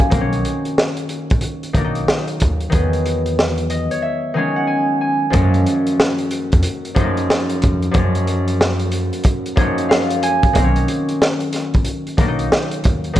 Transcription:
0.00 0.17 F#2 medium
0.00 0.17 F3 medium
0.00 0.17 G#3 medium
0.00 0.20 C#4 medium
0.00 0.20 C#5 medium
0.00 0.17 F5 medium
0.00 1.30 G#5 medium
0.00 kick medium
0.00 closed hi-hat soft
0.10 0.42 B1 loud
0.10 1.72 D#3 medium
0.10 1.74 F#3 medium
0.10 1.76 A#3 medium
0.10 kick loud
0.10 closed hi-hat medium
0.14 0.21 C4 medium
0.21 1.84 C#4 loud
0.33 closed hi-hat soft
0.45 closed hi-hat medium
0.65 closed hi-hat medium
0.78 snare loud
0.97 closed hi-hat soft
1.09 closed hi-hat medium
1.30 1.42 A#1 medium
1.30 kick medium
1.30 closed hi-hat medium
1.41 closed hi-hat medium
1.63 closed hi-hat soft
1.73 2.05 B1 medium
1.73 2.68 D#3 medium
1.73 2.70 F#3 medium
1.73 2.40 A#3 medium
1.73 kick loud
1.73 closed hi-hat medium
1.78 1.85 D4 medium
1.84 2.44 D#4 medium
1.95 closed hi-hat medium
2.08 snare loud
2.28 closed hi-hat medium
2.40 2.71 D#2 medium
2.40 kick loud
2.40 closed hi-hat medium
2.60 closed hi-hat soft
2.70 3.87 E2 loud
2.70 4.33 D#3 medium
2.70 4.34 F#3 medium
2.70 4.36 G#3 medium
2.70 kick loud
2.70 closed hi-hat medium
2.74 5.39 B3 medium
2.93 closed hi-hat soft
3.06 closed hi-hat medium
3.26 closed hi-hat medium
3.39 snare loud
3.58 closed hi-hat soft
3.70 4.08 D#5 medium
3.70 closed hi-hat medium
3.91 5.82 C#5 medium
3.91 closed hi-hat soft
4.02 4.40 E5 medium
4.34 5.39 D#3 medium
4.34 5.39 F#3 medium
4.34 5.31 G#3 medium
4.34 4.67 G#5 medium
4.38 5.01 C#4 medium
4.56 5.37 F#5 medium
4.67 5.01 G#5 medium
5.01 6.51 G#5 medium
5.30 6.93 F#2 medium
5.30 5.64 F#2 loud
5.30 6.94 F3 medium
5.30 6.95 G#3 medium
5.30 7.04 A#3 medium
5.30 kick loud
5.30 closed hi-hat medium
5.35 7.95 C#4 medium
5.54 closed hi-hat soft
5.66 closed hi-hat medium
5.87 closed hi-hat medium
6.00 snare loud
6.18 closed hi-hat medium
6.31 closed hi-hat medium
6.52 6.64 F2 loud
6.52 kick loud
6.52 closed hi-hat medium
6.63 closed hi-hat medium
6.85 closed hi-hat soft
6.94 7.90 F#2 medium
6.94 7.26 F#2 medium
6.94 7.91 F3 medium
6.94 7.92 G#3 medium
6.94 7.05 A3 medium
6.94 kick loud
6.94 closed hi-hat medium
6.99 7.62 D#4 medium
7.04 7.65 A#3 medium
7.17 closed hi-hat medium
7.30 snare loud
7.50 closed hi-hat medium
7.62 7.93 F2 loud
7.62 kick loud
7.62 closed hi-hat medium
7.82 closed hi-hat soft
7.91 9.54 F#2 medium
7.91 9.09 F#2 loud
7.91 9.55 F3 medium
7.91 9.57 G#3 medium
7.91 9.59 A#3 medium
7.91 kick loud
7.91 closed hi-hat medium
7.95 10.64 C#4 medium
8.15 closed hi-hat soft
8.27 closed hi-hat medium
8.48 closed hi-hat medium
8.61 snare loud
8.79 closed hi-hat soft
8.92 closed hi-hat medium
9.13 closed hi-hat medium
9.24 kick loud
9.24 closed hi-hat medium
9.46 closed hi-hat soft
9.56 10.60 F#2 medium
9.56 10.60 F3 medium
9.56 10.60 G#3 medium
9.56 10.22 A#3 medium
9.56 10.64 C#5 medium
9.56 kick loud
9.56 closed hi-hat medium
9.60 10.23 D#4 medium
9.78 closed hi-hat medium
9.89 10.61 F5 medium
9.89 snare loud
10.10 closed hi-hat medium
10.23 11.73 G#5 medium
10.23 closed hi-hat medium
10.43 kick medium
10.43 closed hi-hat soft
10.53 10.85 B1 loud
10.53 12.16 D#3 medium
10.53 12.17 F#3 medium
10.53 12.20 A#3 medium
10.53 kick loud
10.53 closed hi-hat medium
10.58 10.65 C4 medium
10.64 12.27 C#4 medium
10.76 closed hi-hat soft
10.88 closed hi-hat medium
11.09 closed hi-hat medium
11.22 snare loud
11.40 closed hi-hat medium
11.53 snare soft
11.53 closed hi-hat medium
11.74 11.85 A#1 medium
11.74 kick medium
11.74 closed hi-hat medium
11.85 closed hi-hat medium
12.07 closed hi-hat soft
12.17 12.48 B1 medium
12.17 13.12 D#3 medium
12.17 13.14 F#3 medium
12.17 12.83 A#3 medium
12.17 kick loud
12.17 closed hi-hat medium
12.21 12.28 D4 medium
12.28 12.87 D#4 loud
12.39 closed hi-hat medium
12.52 snare loud
12.71 closed hi-hat medium
12.84 13.14 D#2 medium
12.84 kick loud
12.84 closed hi-hat medium
13.04 closed hi-hat soft
13.13 13.19 D#3 medium
13.13 13.19 F#3 medium
13.13 closed hi-hat medium

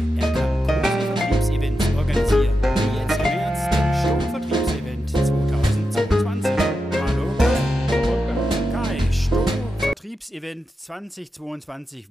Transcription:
0.00 0.33 D#2 medium
0.20 0.37 D#5 medium
0.20 snare soft
0.35 0.81 C2 medium
0.35 0.65 C3 medium
0.35 0.69 C5 medium
0.35 brush sweep soft
0.35 kick soft
0.35 snare soft
0.68 0.82 D#3 medium
0.68 0.82 D#5 medium
0.83 1.30 A#1 medium
0.83 1.13 G3 medium
0.83 1.18 G5 medium
0.83 kick soft
0.83 snare soft
0.83 hi-hat pedal soft
0.99 snare soft
1.16 1.30 F3 medium
1.16 snare soft
1.21 1.32 F5 medium
1.30 1.78 G#1 medium
1.30 2.65 G#3 medium
1.30 2.65 D#4 medium
1.30 2.65 F4 medium
1.30 2.66 C5 medium
1.30 brush sweep soft
1.30 kick soft
1.30 snare soft
1.79 2.26 F1 medium
1.79 kick soft
1.79 snare medium
1.79 hi-hat pedal soft
2.13 2.27 A#2 medium
2.13 2.28 A#4 medium
2.13 snare soft
2.27 2.74 G1 medium
2.27 2.44 G#2 medium
2.27 brush sweep soft
2.27 kick soft
2.27 snare soft
2.32 2.40 G#4 medium
2.63 3.06 C3 medium
2.63 3.11 C5 medium
2.75 3.22 G#1 medium
2.75 kick soft
2.75 snare medium
2.75 hi-hat pedal soft
3.09 3.13 D#3 medium
3.09 3.15 D#5 medium
3.09 snare soft
3.19 3.69 C2 medium
3.19 3.23 D#3 medium
3.19 3.23 D#5 medium
3.23 4.64 F3 medium
3.23 4.64 F5 medium
3.23 brush sweep soft
3.23 kick soft
3.23 snare soft
3.71 4.17 C#2 medium
3.71 kick soft
3.71 snare medium
3.71 hi-hat pedal medium
4.04 4.17 G#3 medium
4.04 4.17 D#4 medium
4.04 4.17 F4 medium
4.04 4.17 C5 medium
4.04 snare soft
4.19 4.65 D#2 medium
4.19 brush sweep soft
4.19 kick soft
4.19 snare soft
4.51 4.65 G#3 medium
4.51 4.65 D#4 medium
4.51 4.65 F4 medium
4.51 4.65 C5 medium
4.51 snare soft
4.67 5.13 D2 medium
4.67 kick soft
4.67 snare medium
4.67 hi-hat pedal soft
5.14 5.61 C#2 medium
5.14 5.88 G#3 medium
5.14 5.89 C#4 medium
5.14 5.88 F4 medium
5.14 5.89 C5 medium
5.14 brush sweep soft
5.14 kick soft
5.14 snare soft
5.63 6.09 G#2 medium
5.63 kick soft
5.63 snare medium
5.63 hi-hat pedal medium
5.95 6.01 A#2 medium
5.95 6.02 A#4 medium
5.95 snare soft
6.10 6.57 G2 medium
6.10 6.25 G#2 medium
6.10 6.20 G#4 medium
6.10 brush sweep soft
6.10 kick soft
6.10 snare soft
6.43 6.57 C3 medium
6.43 6.60 C5 medium
6.57 7.05 F2 medium
6.57 6.72 D#3 medium
6.57 6.88 G#3 medium
6.57 6.88 C#4 medium
6.57 6.88 F4 soft
6.57 6.88 C#5 medium
6.57 6.69 D#5 medium
6.57 kick soft
6.57 snare medium
6.57 hi-hat pedal soft
6.91 7.35 C#3 medium
6.91 7.41 C#5 medium
6.91 snare soft
7.06 7.53 C2 medium
7.06 brush sweep soft
7.06 kick soft
7.06 snare soft
7.38 7.84 C3 medium
7.38 7.52 A#3 medium
7.38 7.52 C#4 medium
7.38 7.52 E4 medium
7.38 7.53 C5 medium
7.38 7.90 C5 medium
7.38 kick medium
7.38 ride medium
7.54 8.00 C#2 medium
7.54 hi-hat pedal medium
7.88 8.46 A#2 medium
7.88 snare soft
7.92 8.49 A#4 medium
8.03 8.49 A#1 medium
8.03 brush sweep soft
8.03 kick soft
8.03 snare soft
8.36 8.95 A#3 medium
8.36 8.95 C#4 medium
8.36 8.96 E4 medium
8.36 8.96 C5 medium
8.50 8.97 G1 medium
8.50 kick soft
8.50 snare medium
8.50 hi-hat pedal medium
8.83 snare soft
8.98 9.45 F1 medium
8.98 brush sweep soft
8.98 kick soft
8.98 snare soft
9.31 9.44 G#3 medium
9.31 9.45 D#4 medium
9.31 9.45 F4 medium
9.31 9.45 C5 medium
9.46 9.93 G#1 medium
9.46 kick soft
9.46 snare medium
9.46 hi-hat pedal medium
9.79 9.93 C#3 medium
9.79 9.93 C#5 medium
9.79 snare soft

